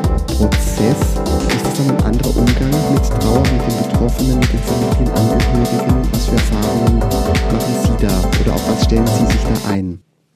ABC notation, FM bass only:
X:1
M:4/4
L:1/16
Q:"Swing 16ths" 1/4=123
K:Am
V:1 name="FM bass" clef=bass
D,, z C,,4 G,,3 A,,, D,, A,,, z4 | A,,, z G,,,4 D,, z2 A,, A,,, E,, z4 | A,,, z G,,,4 D,, z3 A,, A,,, z A,,, z2 | A,,, z G,,,4 D,, z2 A,, A,,, E,, z4 |
A,,, z G,,,4 D,, z3 A,, A,,, z A,,, z2 |]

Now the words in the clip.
Prozess. Ist das dann ein anderer Umgang mit Trauer, mit den Betroffenen, mit den Familienangehörigen? Was für Erfahrungen machen Sie da oder auf was stellen Sie sich da ein?